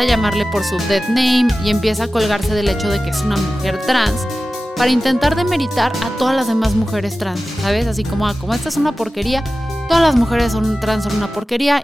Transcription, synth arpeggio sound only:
0.09 0.46 E4 medium
0.55 0.74 D4 medium
0.79 0.98 E4 medium
1.02 1.21 D4 medium
1.26 1.64 E4 medium
1.72 1.91 E4 medium
1.97 2.15 G#4 medium
2.20 2.39 E4 medium
2.43 2.62 G#4 medium
2.66 3.04 D#4 loud
3.14 3.32 C#4 medium
3.36 3.55 D#4 loud
3.60 3.79 C#4 medium
3.84 4.21 D#4 medium
4.30 4.49 D#4 medium
4.54 4.73 F#4 medium
4.78 4.96 D#4 medium
5.01 5.20 F4 medium
5.24 5.62 E4 medium
5.71 5.90 D4 medium
5.94 6.13 E4 medium
6.18 6.36 D4 medium
6.41 6.78 E4 medium
6.88 7.06 E4 medium
7.11 7.30 F4 medium
7.34 7.53 D4 medium
7.59 7.77 G4 medium
7.82 8.19 E4 medium
8.29 8.47 C4 medium
8.52 8.71 E4 medium
8.75 8.94 E4 medium
8.99 9.36 D4 medium
9.45 9.64 E4 medium
9.69 9.88 G4 medium
9.93 10.11 E4 medium
10.16 10.34 D4 medium
10.39 10.77 E4 medium
10.86 11.05 C4 medium
11.10 11.29 E4 medium
11.34 11.43 E4 medium

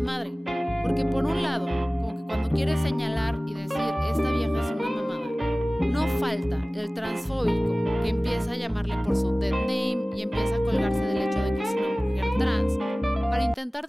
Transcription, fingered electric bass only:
0.48 muted fingered electric bass stroke soft
0.68 1.34 G#1 medium
1.70 2.03 C2 medium
2.33 2.49 C#2 medium
2.53 2.86 D#2 medium
3.15 3.31 C2 medium
3.76 muted fingered electric bass stroke soft
3.97 4.63 D2 medium
5.41 5.74 A#1 medium
5.81 6.14 C#2 medium
6.43 6.59 C2 medium
7.04 muted fingered electric bass stroke soft
7.25 7.41 G#1 medium
7.46 7.62 A#1 medium
7.65 7.82 A#2 medium
7.86 8.03 A#1 medium
8.07 8.27 C2 medium
8.27 8.44 A#1 medium
8.69 9.02 A#1 medium
9.10 9.59 C2 medium
10.13 muted fingered electric bass stroke soft
10.33 10.99 A#1 medium
11.16 muted fingered electric bass stroke soft
11.36 11.52 C2 medium
11.98 12.39 C2 medium
12.39 12.72 D2 medium
13.01 13.54 C2 medium

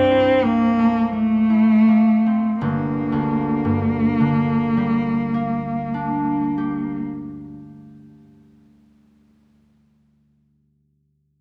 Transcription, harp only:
0.00 1.47 C2 medium
0.00 2.68 G2 soft
0.00 0.43 A#3 medium
0.00 2.25 C4 medium
0.00 0.67 D4 medium
0.11 1.49 E4 soft
0.44 1.12 A#3 soft
0.78 1.38 A3 soft
1.13 1.87 A#3 soft
1.50 2.68 E4 soft
1.88 5.33 A#3 soft
2.26 2.68 C4 soft
2.61 7.04 G1 medium
3.12 7.55 D2 soft
3.65 8.07 G2 medium
4.20 8.62 D3 soft
4.77 9.19 G3 medium
5.34 9.73 A#3 medium
5.94 9.73 D4 soft
6.58 9.73 G4 soft

